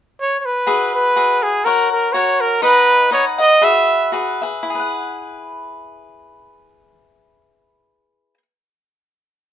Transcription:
0, 0, Header, 1, 3, 480
1, 0, Start_track
1, 0, Key_signature, 4, "major"
1, 0, Tempo, 485437
1, 674, Time_signature, 2, 2, 24, 8
1, 3078, Tempo, 510204
1, 4038, Tempo, 544959
1, 8791, End_track
2, 0, Start_track
2, 0, Title_t, "Cavaquinho"
2, 0, Program_c, 0, 24
2, 657, Note_on_c, 0, 66, 52
2, 662, Note_on_c, 0, 68, 67
2, 664, Note_on_c, 0, 71, 60
2, 668, Note_on_c, 0, 76, 59
2, 1139, Note_off_c, 0, 71, 0
2, 1141, Note_off_c, 0, 68, 0
2, 1143, Note_off_c, 0, 66, 0
2, 1145, Note_off_c, 0, 76, 0
2, 1147, Note_on_c, 0, 66, 50
2, 1151, Note_on_c, 0, 71, 45
2, 1153, Note_on_c, 0, 68, 44
2, 1157, Note_on_c, 0, 76, 47
2, 1633, Note_off_c, 0, 66, 0
2, 1635, Note_off_c, 0, 71, 0
2, 1636, Note_off_c, 0, 68, 0
2, 1637, Note_on_c, 0, 66, 49
2, 1638, Note_off_c, 0, 76, 0
2, 1642, Note_on_c, 0, 70, 61
2, 1648, Note_on_c, 0, 73, 55
2, 1652, Note_on_c, 0, 78, 66
2, 2113, Note_off_c, 0, 66, 0
2, 2113, Note_off_c, 0, 70, 0
2, 2117, Note_on_c, 0, 66, 44
2, 2119, Note_off_c, 0, 73, 0
2, 2125, Note_on_c, 0, 70, 43
2, 2129, Note_off_c, 0, 78, 0
2, 2131, Note_on_c, 0, 73, 55
2, 2133, Note_on_c, 0, 78, 47
2, 2585, Note_off_c, 0, 66, 0
2, 2587, Note_off_c, 0, 70, 0
2, 2589, Note_on_c, 0, 63, 56
2, 2591, Note_on_c, 0, 71, 60
2, 2592, Note_off_c, 0, 73, 0
2, 2596, Note_off_c, 0, 78, 0
2, 2596, Note_on_c, 0, 75, 60
2, 2600, Note_on_c, 0, 78, 66
2, 3059, Note_off_c, 0, 63, 0
2, 3071, Note_on_c, 0, 63, 47
2, 3072, Note_off_c, 0, 71, 0
2, 3072, Note_off_c, 0, 75, 0
2, 3076, Note_on_c, 0, 71, 51
2, 3084, Note_off_c, 0, 78, 0
2, 3084, Note_on_c, 0, 75, 55
2, 3088, Note_on_c, 0, 78, 53
2, 3321, Note_off_c, 0, 78, 0
2, 3331, Note_off_c, 0, 75, 0
2, 3332, Note_off_c, 0, 63, 0
2, 3332, Note_on_c, 0, 78, 43
2, 3334, Note_off_c, 0, 71, 0
2, 3342, Note_on_c, 0, 75, 41
2, 3345, Note_on_c, 0, 71, 35
2, 3541, Note_off_c, 0, 71, 0
2, 3547, Note_off_c, 0, 78, 0
2, 3548, Note_on_c, 0, 66, 56
2, 3549, Note_off_c, 0, 75, 0
2, 3551, Note_on_c, 0, 68, 51
2, 3553, Note_on_c, 0, 71, 62
2, 3558, Note_on_c, 0, 76, 54
2, 4020, Note_off_c, 0, 66, 0
2, 4024, Note_on_c, 0, 66, 43
2, 4029, Note_off_c, 0, 71, 0
2, 4031, Note_off_c, 0, 68, 0
2, 4033, Note_on_c, 0, 71, 49
2, 4035, Note_on_c, 0, 68, 40
2, 4036, Note_off_c, 0, 76, 0
2, 4040, Note_on_c, 0, 76, 49
2, 4277, Note_off_c, 0, 76, 0
2, 4287, Note_off_c, 0, 71, 0
2, 4287, Note_on_c, 0, 76, 48
2, 4290, Note_off_c, 0, 68, 0
2, 4293, Note_off_c, 0, 66, 0
2, 4298, Note_on_c, 0, 71, 42
2, 4301, Note_on_c, 0, 68, 31
2, 4473, Note_on_c, 0, 64, 56
2, 4512, Note_off_c, 0, 76, 0
2, 4517, Note_off_c, 0, 71, 0
2, 4519, Note_off_c, 0, 68, 0
2, 4536, Note_on_c, 0, 68, 53
2, 4580, Note_on_c, 0, 71, 53
2, 4622, Note_on_c, 0, 78, 59
2, 7742, Note_off_c, 0, 64, 0
2, 7773, Note_off_c, 0, 68, 0
2, 7795, Note_off_c, 0, 71, 0
2, 7816, Note_off_c, 0, 78, 0
2, 8791, End_track
3, 0, Start_track
3, 0, Title_t, "Trumpet"
3, 0, Program_c, 1, 56
3, 206, Note_on_c, 1, 73, 67
3, 391, Note_off_c, 1, 73, 0
3, 391, Note_on_c, 1, 73, 47
3, 450, Note_on_c, 1, 71, 67
3, 464, Note_off_c, 1, 73, 0
3, 931, Note_off_c, 1, 71, 0
3, 936, Note_on_c, 1, 71, 67
3, 1413, Note_on_c, 1, 68, 67
3, 1428, Note_off_c, 1, 71, 0
3, 1629, Note_on_c, 1, 70, 76
3, 1644, Note_off_c, 1, 68, 0
3, 1898, Note_off_c, 1, 70, 0
3, 1906, Note_on_c, 1, 70, 71
3, 2106, Note_on_c, 1, 73, 75
3, 2121, Note_off_c, 1, 70, 0
3, 2382, Note_on_c, 1, 70, 74
3, 2397, Note_off_c, 1, 73, 0
3, 2592, Note_off_c, 1, 70, 0
3, 2598, Note_on_c, 1, 71, 90
3, 3046, Note_off_c, 1, 71, 0
3, 3095, Note_on_c, 1, 73, 77
3, 3207, Note_off_c, 1, 73, 0
3, 3350, Note_on_c, 1, 75, 91
3, 3576, Note_on_c, 1, 76, 83
3, 3590, Note_off_c, 1, 75, 0
3, 4051, Note_off_c, 1, 76, 0
3, 8791, End_track
0, 0, End_of_file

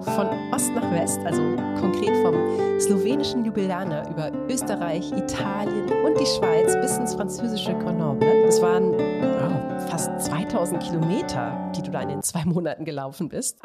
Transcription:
0, 0, Header, 1, 2, 480
1, 0, Start_track
1, 0, Tempo, 763359
1, 37, Time_signature, 4, 2, 24, 8
1, 7678, End_track
2, 0, Start_track
2, 0, Title_t, "Steel-string acoustic guitar"
2, 0, Program_c, 0, 25
2, 42, Note_on_c, 0, 43, 68
2, 45, Note_on_c, 0, 57, 111
2, 48, Note_on_c, 0, 50, 47
2, 199, Note_on_c, 0, 62, 85
2, 200, Note_off_c, 0, 57, 0
2, 352, Note_on_c, 0, 59, 48
2, 357, Note_off_c, 0, 62, 0
2, 363, Note_on_c, 0, 62, 90
2, 506, Note_off_c, 0, 43, 0
2, 511, Note_off_c, 0, 62, 0
2, 514, Note_on_c, 0, 43, 77
2, 519, Note_on_c, 0, 62, 86
2, 677, Note_off_c, 0, 62, 0
2, 684, Note_on_c, 0, 62, 71
2, 818, Note_off_c, 0, 59, 0
2, 826, Note_on_c, 0, 59, 43
2, 828, Note_off_c, 0, 62, 0
2, 830, Note_on_c, 0, 65, 85
2, 986, Note_off_c, 0, 43, 0
2, 990, Note_off_c, 0, 65, 0
2, 992, Note_on_c, 0, 62, 90
2, 993, Note_on_c, 0, 43, 76
2, 1144, Note_off_c, 0, 62, 0
2, 1147, Note_on_c, 0, 65, 83
2, 1298, Note_off_c, 0, 65, 0
2, 1299, Note_off_c, 0, 59, 0
2, 1301, Note_on_c, 0, 69, 105
2, 1313, Note_on_c, 0, 59, 49
2, 1461, Note_off_c, 0, 69, 0
2, 1463, Note_on_c, 0, 65, 82
2, 1467, Note_off_c, 0, 43, 0
2, 1475, Note_on_c, 0, 43, 62
2, 1623, Note_off_c, 0, 65, 0
2, 1626, Note_on_c, 0, 67, 91
2, 1931, Note_off_c, 0, 43, 0
2, 1939, Note_off_c, 0, 59, 0
2, 1950, Note_on_c, 0, 38, 69
2, 1953, Note_on_c, 0, 62, 46
2, 2108, Note_off_c, 0, 67, 0
2, 2251, Note_off_c, 0, 62, 0
2, 2254, Note_on_c, 0, 62, 51
2, 2418, Note_off_c, 0, 38, 0
2, 2421, Note_on_c, 0, 38, 75
2, 2426, Note_off_c, 0, 62, 0
2, 2428, Note_on_c, 0, 62, 49
2, 2724, Note_on_c, 0, 60, 44
2, 2897, Note_off_c, 0, 38, 0
2, 2899, Note_on_c, 0, 38, 79
2, 2904, Note_off_c, 0, 62, 0
2, 2907, Note_on_c, 0, 62, 48
2, 3216, Note_off_c, 0, 60, 0
2, 3218, Note_on_c, 0, 60, 51
2, 3237, Note_off_c, 0, 62, 0
2, 3381, Note_off_c, 0, 38, 0
2, 3383, Note_on_c, 0, 38, 70
2, 3394, Note_on_c, 0, 62, 92
2, 3551, Note_off_c, 0, 62, 0
2, 3560, Note_on_c, 0, 65, 88
2, 3689, Note_off_c, 0, 60, 0
2, 3692, Note_on_c, 0, 60, 48
2, 3712, Note_off_c, 0, 65, 0
2, 3714, Note_on_c, 0, 69, 98
2, 3865, Note_off_c, 0, 38, 0
2, 3868, Note_on_c, 0, 38, 66
2, 3870, Note_off_c, 0, 69, 0
2, 3873, Note_on_c, 0, 72, 94
2, 3887, Note_off_c, 0, 60, 0
2, 3891, Note_off_c, 0, 50, 0
2, 4031, Note_off_c, 0, 72, 0
2, 4040, Note_on_c, 0, 69, 98
2, 4172, Note_on_c, 0, 54, 50
2, 4194, Note_off_c, 0, 69, 0
2, 4195, Note_on_c, 0, 66, 90
2, 4337, Note_off_c, 0, 38, 0
2, 4340, Note_on_c, 0, 38, 71
2, 4453, Note_off_c, 0, 66, 0
2, 4640, Note_off_c, 0, 54, 0
2, 4643, Note_on_c, 0, 54, 50
2, 4812, Note_off_c, 0, 38, 0
2, 4814, Note_on_c, 0, 38, 80
2, 4822, Note_on_c, 0, 57, 52
2, 5164, Note_on_c, 0, 69, 113
2, 5296, Note_off_c, 0, 38, 0
2, 5303, Note_on_c, 0, 38, 69
2, 5605, Note_off_c, 0, 54, 0
2, 5612, Note_on_c, 0, 54, 49
2, 5639, Note_off_c, 0, 69, 0
2, 5652, Note_on_c, 0, 62, 97
2, 5773, Note_off_c, 0, 38, 0
2, 5780, Note_on_c, 0, 38, 65
2, 5797, Note_off_c, 0, 57, 0
2, 5800, Note_on_c, 0, 60, 100
2, 5802, Note_off_c, 0, 62, 0
2, 5956, Note_off_c, 0, 60, 0
2, 5969, Note_on_c, 0, 60, 91
2, 6087, Note_off_c, 0, 54, 0
2, 6095, Note_on_c, 0, 54, 53
2, 6266, Note_off_c, 0, 38, 0
2, 6273, Note_on_c, 0, 38, 70
2, 6274, Note_off_c, 0, 54, 0
2, 6282, Note_on_c, 0, 54, 51
2, 6442, Note_off_c, 0, 60, 0
2, 6445, Note_on_c, 0, 62, 82
2, 6577, Note_off_c, 0, 54, 0
2, 6584, Note_on_c, 0, 54, 46
2, 6747, Note_off_c, 0, 38, 0
2, 6755, Note_on_c, 0, 38, 78
2, 6755, Note_on_c, 0, 60, 51
2, 6922, Note_off_c, 0, 62, 0
2, 6931, Note_on_c, 0, 62, 96
2, 7048, Note_off_c, 0, 54, 0
2, 7055, Note_on_c, 0, 54, 51
2, 7237, Note_off_c, 0, 38, 0
2, 7246, Note_on_c, 0, 42, 60
2, 7406, Note_off_c, 0, 62, 0
2, 7544, Note_off_c, 0, 42, 0
2, 7552, Note_on_c, 0, 43, 61
2, 7678, Note_off_c, 0, 43, 0
2, 7678, Note_off_c, 0, 54, 0
2, 7678, Note_off_c, 0, 60, 0
2, 7678, End_track
0, 0, End_of_file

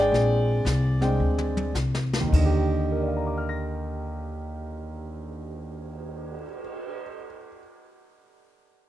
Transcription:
0, 0, Header, 1, 5, 480
1, 0, Start_track
1, 0, Key_signature, -3, "major"
1, 0, Tempo, 530973
1, 120, Time_signature, 4, 2, 24, 8
1, 1083, Tempo, 562852
1, 2043, Tempo, 582524
1, 7450, End_track
2, 0, Start_track
2, 0, Title_t, "Grand piano"
2, 0, Program_c, 0, 0
2, 0, Note_on_c, 0, 56, 70
2, 0, Note_on_c, 0, 60, 60
2, 0, Note_on_c, 0, 62, 60
2, 0, Note_on_c, 0, 68, 69
2, 0, Note_on_c, 0, 74, 114
2, 0, Note_on_c, 0, 79, 75
2, 559, Note_off_c, 0, 56, 0
2, 562, Note_off_c, 0, 60, 0
2, 564, Note_off_c, 0, 62, 0
2, 564, Note_off_c, 0, 79, 0
2, 914, Note_on_c, 0, 56, 61
2, 915, Note_on_c, 0, 60, 57
2, 920, Note_on_c, 0, 62, 50
2, 925, Note_on_c, 0, 79, 64
2, 1520, Note_off_c, 0, 74, 0
2, 1522, Note_off_c, 0, 56, 0
2, 1523, Note_off_c, 0, 60, 0
2, 1525, Note_off_c, 0, 62, 0
2, 1527, Note_off_c, 0, 68, 0
2, 1527, Note_off_c, 0, 79, 0
2, 1941, Note_on_c, 0, 39, 61
2, 2012, Note_on_c, 0, 51, 53
2, 2067, Note_on_c, 0, 75, 65
2, 2080, Note_on_c, 0, 50, 58
2, 2152, Note_on_c, 0, 67, 67
2, 2535, Note_on_c, 0, 70, 45
2, 2595, Note_on_c, 0, 74, 41
2, 2665, Note_on_c, 0, 77, 39
2, 2738, Note_on_c, 0, 82, 40
2, 2821, Note_on_c, 0, 86, 36
2, 2910, Note_on_c, 0, 89, 33
2, 3005, Note_on_c, 0, 94, 36
2, 5344, Note_off_c, 0, 39, 0
2, 5412, Note_off_c, 0, 51, 0
2, 5433, Note_off_c, 0, 75, 0
2, 5479, Note_off_c, 0, 50, 0
2, 5551, Note_off_c, 0, 67, 0
2, 5901, Note_off_c, 0, 70, 0
2, 5961, Note_off_c, 0, 74, 0
2, 6032, Note_off_c, 0, 77, 0
2, 6104, Note_off_c, 0, 82, 0
2, 6187, Note_off_c, 0, 86, 0
2, 6276, Note_off_c, 0, 89, 0
2, 6371, Note_off_c, 0, 94, 0
2, 7450, End_track
3, 0, Start_track
3, 0, Title_t, "Upright bass"
3, 0, Program_c, 1, 32
3, 0, Note_on_c, 1, 32, 91
3, 98, Note_off_c, 1, 32, 0
3, 107, Note_on_c, 1, 34, 84
3, 575, Note_off_c, 1, 34, 0
3, 587, Note_on_c, 1, 36, 94
3, 1064, Note_off_c, 1, 36, 0
3, 1083, Note_on_c, 1, 38, 80
3, 1541, Note_off_c, 1, 38, 0
3, 1549, Note_on_c, 1, 36, 87
3, 2025, Note_off_c, 1, 36, 0
3, 2043, Note_on_c, 1, 39, 86
3, 5409, Note_off_c, 1, 39, 0
3, 7450, End_track
4, 0, Start_track
4, 0, Title_t, "Cymbal swell"
4, 2366, Note_on_c, 9, 59, 41
4, 5786, Note_off_c, 9, 59, 0
4, 7450, End_track
5, 0, Start_track
5, 0, Title_t, "Drums"
5, 127, Note_on_c, 9, 25, 42
5, 127, Note_on_c, 9, 38, 37
5, 218, Note_off_c, 9, 38, 0
5, 595, Note_on_c, 9, 44, 60
5, 599, Note_on_c, 9, 38, 55
5, 685, Note_off_c, 9, 44, 0
5, 689, Note_off_c, 9, 38, 0
5, 919, Note_on_c, 9, 38, 36
5, 1009, Note_off_c, 9, 38, 0
5, 1242, Note_on_c, 9, 47, 44
5, 1327, Note_off_c, 9, 47, 0
5, 1400, Note_on_c, 9, 48, 66
5, 1461, Note_off_c, 9, 25, 0
5, 1485, Note_off_c, 9, 48, 0
5, 1553, Note_on_c, 9, 44, 48
5, 1556, Note_on_c, 9, 38, 60
5, 1638, Note_off_c, 9, 44, 0
5, 1641, Note_off_c, 9, 38, 0
5, 1721, Note_on_c, 9, 38, 65
5, 1806, Note_off_c, 9, 38, 0
5, 1882, Note_on_c, 9, 38, 80
5, 1967, Note_off_c, 9, 38, 0
5, 2045, Note_on_c, 9, 36, 48
5, 2050, Note_on_c, 9, 49, 54
5, 2128, Note_off_c, 9, 36, 0
5, 2133, Note_off_c, 9, 49, 0
5, 7450, End_track
0, 0, End_of_file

